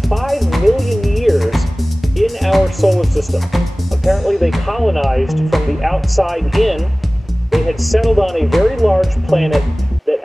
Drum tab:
CC |----------------|----------------|x---------------|----------------|
HH |-xox-xox-xox-xox|-xox-xox-xox-xox|----------------|x-x-x-x-x-x-x-x-|
SH |xxxxxxxxxxxxxxxx|xxxxxxxxxxxxxxxx|----------------|----------------|
CP |----x------xx---|----x------xx---|----x-------x---|----x-------x---|
SD |----o-------o---|----o-------o---|----o-------o---|----o-------o---|
BD |o---o---o---o---|o---o---o---o---|o---o---o---o---|o---o---o---o---|

CC |----------------|
HH |x-x-x-x-x-x-x-x-|
SH |----------------|
CP |----x-------x---|
SD |----o-------o---|
BD |o---o---o---o---|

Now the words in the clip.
5 million years in our solar system. Apparently, they colonized from the outside in. They had settled on a very large planet that